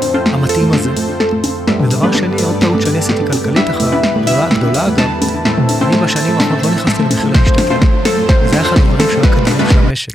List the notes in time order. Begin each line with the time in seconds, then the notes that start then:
Already playing: F2 F3 A3 C4 F4 A4 C5, riser
0.02 D4, open hi-hat
0.14 A3 C4 F4 C5, high conga
0.26 A3, snare
0.38 D4
0.49 A4, open hi-hat
0.61 A3
0.73 D4, snare
0.85 high conga
0.96 A3, open hi-hat
1.09 D4
1.20 A4, snare
1.32 A3
1.44 D4, open hi-hat, high conga
1.67 G2 D3 G3 A3 B3 D4 G4 D5 E5, snare
1.80 D4, mid tom
1.91 open hi-hat
2.03 G2 G3 A3 B3 D4 B4, high conga
2.14 D4, snare
2.38 A3, open hi-hat
2.50 D4
2.62 snare
2.74 A3, high conga
2.85 D4, open hi-hat
3.09 A3, snare
3.21 D4
3.33 open hi-hat, high conga
3.45 A3
3.56 E2 E3 G3 B3 D4 E4 B4 E5, snare
3.80 A3, open hi-hat
3.92 G3 B3 D4 E4 B4, high conga
4.03 snare
4.16 A3
4.27 D4 E5, open hi-hat
4.51 A3, snare
4.63 D4, high conga
4.74 open hi-hat
4.87 A3
4.98 D4 A5, snare
5.22 A3, open hi-hat, high conga
5.34 D4
5.45 A2 A3 C4 E4 A4 E5, snare
5.58 A3, mid tom
5.69 D4, open hi-hat
5.81 A2 A3 C4 E4 C5, high conga
5.92 A3, snare
6.05 D4
6.16 open hi-hat
6.28 A3
6.40 D4, snare
6.52 high conga
6.63 A3, open hi-hat
6.76 A3
6.87 A2, snare
6.99 A3
7.11 A3, open hi-hat, high conga
7.23 A3
7.34 F2 F3 A3 C4 F4 C5, kick, snare
7.47 A3, kick
7.58 D4, snare, open hi-hat
7.70 A3 C4 F4 C5, high conga
7.82 A3, kick, snare
7.94 D4
8.05 A4, snare, open hi-hat
8.18 A3
8.29 A3 C4 F4 C5, kick, snare
8.41 A3, high conga
8.52 D4, snare, open hi-hat
8.65 A3 C4 F4 C5
8.76 A3, kick, snare
8.88 D4
9.00 A4, snare, open hi-hat, high conga
9.12 A3
9.23 G2 D3 A3 B3 F4 G4 B4 D5, kick, snare
9.35 A3, mid tom
9.47 D4, snare, open hi-hat
9.59 A3 B3 F4 B4, high conga
9.70 A3, kick, snare
9.83 D4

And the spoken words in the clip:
המתאים הזה. ודבר שני, עוד טעות שאני עשיתי כלכלית אחריו, גדולה, גדולה אגב, אני בשנים האחרונות לא נכנסתי למחיר למשתכן, וזה היה אחד הדברים שהיו הקטרים של המשק.